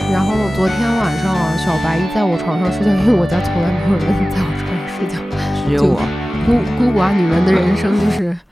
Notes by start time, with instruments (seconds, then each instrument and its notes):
Already playing: overdriven electric guitar G3 B3 D4 B4, harmonica G5
0.00 picked electric bass G1, steel-string acoustic guitar G2 D3 G3 B3 D4 G4
0.31 picked electric bass C#2, steel-string acoustic guitar B3 D4 G4, harmonica E5
0.36 steel-string acoustic guitar G3
0.65 picked electric bass D2, steel-string acoustic guitar D3 F#3 A3 D4 F#4, harmonica F#5
0.70 overdriven electric guitar A4
1.00 picked electric bass D2, steel-string acoustic guitar A3 D4 F#4, harmonica F#5
1.34 steel-string acoustic guitar D3 F#3 A3 D4 F#4, harmonica A5
1.64 steel-string acoustic guitar A3 D4 F#4, overdriven electric guitar A4
1.69 overdriven electric guitar D3 D4 F#4
1.98 steel-string acoustic guitar F#3 A3 D4 F#4, electric slide guitar A5
2.18 electric slide guitar F#5
2.32 steel-string acoustic guitar A3 D4 F#4, electric slide guitar E5
2.51 electric slide guitar F#5
2.65 picked electric bass D2, steel-string acoustic guitar D3 F#3 A3 D4 F#4, electric slide guitar E5
2.82 electric slide guitar D5
2.98 picked electric bass D2, steel-string acoustic guitar A3 D4 F#4, electric slide guitar D5
3.31 picked electric bass G1, steel-string acoustic guitar G2 D3 G3 B3 D4 G4
3.36 overdriven electric guitar B4
3.66 picked electric bass G1, steel-string acoustic guitar G3 B3 D4 G4
4.00 steel-string acoustic guitar G2 D3 G3 B3 D4 G4
4.32 steel-string acoustic guitar G3 B3 D4 G4, overdriven electric guitar B4
4.66 steel-string acoustic guitar G3 B3 D4 G4
4.98 steel-string acoustic guitar G3 B3 D4 G4
5.31 picked electric bass G1, steel-string acoustic guitar G2 D3 G3 B3 D4 G4
5.65 picked electric bass C#2, steel-string acoustic guitar G3 B3 D4 G4
5.98 picked electric bass D2, steel-string acoustic guitar D3 A3 D4 F#4, overdriven electric guitar A4
6.33 picked electric bass D2, steel-string acoustic guitar A3 D4 F#4
6.65 steel-string acoustic guitar D3 A3 D4 F#4
6.97 overdriven electric guitar D3 A4, steel-string acoustic guitar F#4
7.01 steel-string acoustic guitar A3 D4
7.29 overdriven electric guitar E2 E4, picked electric bass E2, steel-string acoustic guitar E3
7.33 steel-string acoustic guitar G#3 B3 G#4
7.66 steel-string acoustic guitar E3 G#3 B3 G#4
7.98 steel-string acoustic guitar E2 B2 E3 G#3 B3 G#4, picked electric bass E2